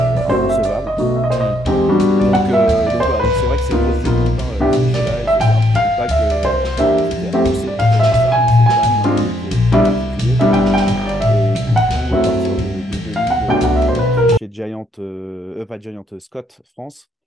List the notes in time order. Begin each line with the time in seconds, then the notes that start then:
Already playing: B1 E5
0.15 F1 D5, open hi-hat
0.28 F#1 A3 C4 E4 F#4 C5, open hi-hat
0.49 E5
0.63 D5, closed hi-hat
0.87 D#5
0.97 B1 A3 B3 D#4 F#4, open hi-hat
1.16 E5
1.24 D#5
1.30 C5, cross-stick, closed hi-hat
1.40 D#5
1.65 E2 G#3 C4 D#4 G4, ride
1.89 G3 B3 D4 F#4
2.00 G2, hi-hat pedal, ride
2.20 D5, kick, ride
2.33 F#2 F#5, ride
2.53 E5
2.68 E2, hi-hat pedal, ride
2.86 D5, ride
3.00 D2 C5, ride
3.20 B4, muted upright bass stroke
3.24 kick, crash
3.36 C2, hi-hat pedal
3.58 ride
3.70 C#2 A#3 B3 D#4 F4, ride
4.04 A#1 A#3 B3 D#4 F4, hi-hat pedal, ride
4.26 ride
4.38 C2, ride
4.60 B3 D4 E4 G4, kick
4.73 B1, hi-hat pedal, ride
4.84 G1
4.94 E1 D5, snare, ride
5.06 G1, ride
5.27 E5
5.40 A1 G5, hi-hat pedal, ride
5.62 ride
5.74 G1 F5, ride
6.08 D2 E5, hi-hat pedal, ride
6.30 D5, ride
6.43 C2 C5, ride
6.64 snare
6.77 E2 A#3 D4 E4 G4 E5, hi-hat pedal, ride
6.98 ride
7.11 F2, ride
7.32 A3 C4 E4 G4, ride
7.45 G2, hi-hat pedal, ride
7.67 D5
7.79 A2 F5, ride
7.91 snare
8.00 E5, snare
8.12 B2 E5, hi-hat pedal, ride
8.32 G#5
8.48 A#2, ride
8.66 G#5, muted upright bass stroke, snare
8.83 G#2, hi-hat pedal, ride
9.04 G#3 C4 D4 F4, ride
9.17 F2, ride
9.51 A#1, hi-hat pedal, ride
9.72 G3 B3 D4 E4, ride
9.85 C2, ride
10.19 B1, hi-hat pedal, ride
10.30 G1
10.39 E1 G3 B3 D4 E4 E5, ride
10.52 F#1 G5, ride
10.65 snare
10.74 G5, snare
10.87 G1, hi-hat pedal, ride
11.06 D5, ride
11.20 A1 E5, ride
11.55 C2, hi-hat pedal, ride
11.66 A1
11.76 F#1 F#5, ride
11.89 D2, snare, ride
12.11 F#3 A3 C4 E4, kick
12.24 F#2, hi-hat pedal, ride
12.45 ride
12.57 G2, ride
12.92 E2, hi-hat pedal, ride
13.13 F5, ride
13.26 D2, ride
13.30 F#5
13.38 B1
13.48 G1 F#3 A3 B3 D4 G5
13.60 C2 F#5, hi-hat pedal, ride
13.76 E5
13.82 ride
13.88 C5
13.95 B1, ride
13.99 B4
14.17 A#4
14.29 A1 A4, hi-hat pedal, ride